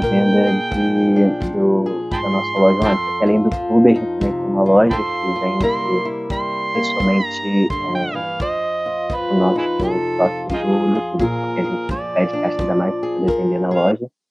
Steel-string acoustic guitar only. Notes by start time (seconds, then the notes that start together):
Already playing: A#3
0.03 A#2 A#4
0.47 G#4
0.71 F3
1.16 D4
1.40 F3
1.86 G#4
2.11 G#2
2.56 G2
2.83 F2 A4
3.26 F4
3.51 F3
3.96 D#4
4.21 C3
4.66 F4
4.92 F3 A4
5.36 F4
5.61 C3 G3 A#3 E4 A#4
6.05 E4
6.30 G3
6.75 A#3
7.00 G2
7.70 D3
8.14 E3
8.40 F2 C5
8.86 F4
9.10 F3
9.56 D#4
9.80 C3
10.25 F4
10.50 F3 F4
10.95 F4
11.19 A#2 G#4
11.64 G#4
11.90 F3
12.33 D4
12.59 F3
13.03 G#4
13.27 F3 A#4
13.71 G#4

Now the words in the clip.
venda de, do, da nossa loja online. Porque além do clube, a gente também tem uma loja que vende principalmente é, o nosso estoque do, do clube, porque a gente sempre pede caixas a mais para poder vender na loja